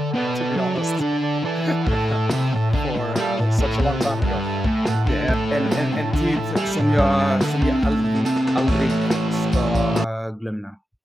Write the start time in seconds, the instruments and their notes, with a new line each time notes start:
Already playing: transistor combo organ D5 A5
0.14 distorted electric guitar B2 B3, transistor combo organ A4 D5 A5
0.40 transistor combo organ A4 D5 A5
0.56 distorted electric guitar F#3 F#4, transistor combo organ A4 D5 A5
0.77 distorted electric guitar E3 E4, transistor combo organ A4 D5
0.81 transistor combo organ A5
1.00 distorted electric guitar D3 D4, transistor combo organ A4 D5 A5
1.22 transistor combo organ A4 D5 A5
1.43 distorted electric guitar E3 E4, transistor combo organ A4 D5 G#5 A5
1.67 transistor combo organ A4 D5 F#5 A5
1.86 distorted electric guitar A2 A3, kick, open hi-hat
1.90 transistor combo organ A4 E5 A5
2.08 transistor combo organ E5, open hi-hat
2.12 transistor combo organ A4 A5
2.29 distorted electric guitar C3 C4, transistor combo organ A4 E5, snare, tambourine
2.34 transistor combo organ B5
2.52 distorted electric guitar A2, transistor combo organ A4 E5, open hi-hat
2.56 transistor combo organ A5
2.73 distorted electric guitar D3 D4, transistor combo organ A4 E5, kick, open hi-hat
2.78 transistor combo organ A5
2.95 distorted electric guitar A2, transistor combo organ E5 A5, open hi-hat
2.99 transistor combo organ A4
3.16 distorted electric guitar G3 G4, snare, open hi-hat, tambourine
3.20 transistor combo organ A4 E5 A5
3.37 distorted electric guitar A2, transistor combo organ A4 A5, open hi-hat
3.41 transistor combo organ E5
3.58 distorted electric guitar A2 A3, transistor combo organ A4 E5 A5, kick, open hi-hat
3.80 distorted electric guitar C3 C4, transistor combo organ A4 F#5, kick, open hi-hat
3.84 transistor combo organ E5
4.01 distorted electric guitar A2, transistor combo organ A4 A5, snare, open hi-hat, tambourine
4.05 transistor combo organ E5
4.22 distorted electric guitar G2 G3, transistor combo organ A4 E5, kick, open hi-hat
4.27 transistor combo organ F#5
4.43 transistor combo organ A4 E5 A5, open hi-hat
4.64 distorted electric guitar A2 A3, transistor combo organ A4 E5 G#5 A5, kick, open hi-hat
4.76 transistor combo organ G#5
4.85 distorted electric guitar A2, transistor combo organ A4 E5 F#5 A5, snare, open hi-hat, tambourine
5.07 distorted electric guitar D3 D4, transistor combo organ A4 E5 A5, kick, open hi-hat
5.28 distorted electric guitar A2 A3, transistor combo organ A4 E5 A5, kick, open hi-hat
5.51 transistor combo organ A4 E5 A5, open hi-hat
5.71 distorted electric guitar C3 C4, transistor combo organ A4 E5 A5, snare, open hi-hat, tambourine
5.93 distorted electric guitar A2, transistor combo organ A4 E5 A5, open hi-hat
6.13 distorted electric guitar D3 D4, transistor combo organ A4 E5 A5, kick, open hi-hat
6.35 distorted electric guitar A2, transistor combo organ A4 E5 A5, open hi-hat
6.55 distorted electric guitar G3 G4, transistor combo organ A4 E5 G#5, snare, open hi-hat, tambourine
6.78 distorted electric guitar A2, transistor combo organ A4 E5 A5, open hi-hat
6.98 distorted electric guitar G2 G3, transistor combo organ A4 E5 A5, kick, open hi-hat
7.18 transistor combo organ A4 E5 A5, open hi-hat
7.39 distorted electric guitar D3 D4, transistor combo organ A4 E5 F#5, snare, open hi-hat, tambourine
7.61 distorted electric guitar C3 C4, transistor combo organ A4 E5 A5, kick, open hi-hat
7.83 distorted electric guitar A2 A3, transistor combo organ A4 E5 A5, kick, open hi-hat
8.04 transistor combo organ A4 E5 A5, open hi-hat
8.15 snare
8.24 distorted electric guitar C3 C4, transistor combo organ A4 E5 A5, snare, tambourine
8.36 snare
8.44 transistor combo organ A4 E5 A5, snare
8.58 snare
8.67 distorted electric guitar A2 E3, transistor combo organ C#5 E5 A5, kick, crash
8.73 distorted electric guitar A3
8.79 tambourine
8.89 transistor combo organ C#5 E5 A5, tambourine, crash
9.01 tambourine
9.10 transistor combo organ C#5 E5 A5, snare, tambourine, crash
9.32 transistor combo organ C#5 E5 A5, tambourine, crash
9.53 transistor combo organ C#5 E5 A5, kick, tambourine, crash
9.74 transistor combo organ C#5 E5 A5, kick, tambourine, crash
9.95 transistor combo organ C#5 E5 A5, snare, tambourine, crash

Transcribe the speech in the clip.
to be honest, for uh, such a long time ago. Det är en, en, en tid som jag, som jag aldrig, aldrig ska glömma.